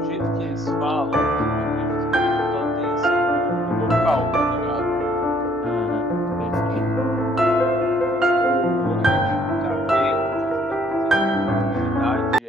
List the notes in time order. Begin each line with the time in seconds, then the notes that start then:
Already playing: A1 E3 D4 A4 D5
0.20 A1
0.66 E3 C#4 A4
1.13 D2 D5 D6
1.40 A2
1.65 D4
1.90 A4
2.13 F4 G5 G6
2.39 A4
2.61 D4
2.83 A4
3.03 F4 F5 F6
3.27 D4
3.49 F3
3.71 A2
3.88 A#1 E5 E6
4.13 F2
4.34 D4 D5 D6
4.58 A4
4.79 F4
5.00 A4
5.23 D4
5.45 A4
5.66 F4
5.88 D4
6.10 F3
6.31 F2
6.53 A1
6.75 A2
6.97 C4
7.18 A4
7.37 F4 E5 E6
7.60 C5
7.81 F4
8.01 C5
8.22 F4 F5 F6
8.44 C4
8.64 F3
8.85 A2
9.04 G1 G5 G6
9.28 G2
9.49 E4
9.70 A#4
9.89 G4 E5 E6
10.11 A#4
10.32 E4
10.51 A#4
10.71 G4
10.91 E4
11.11 G3 G5 G6
11.33 G2
11.48 A1
11.74 E2
11.95 C#4
12.15 A4
12.33 G4 A5 A6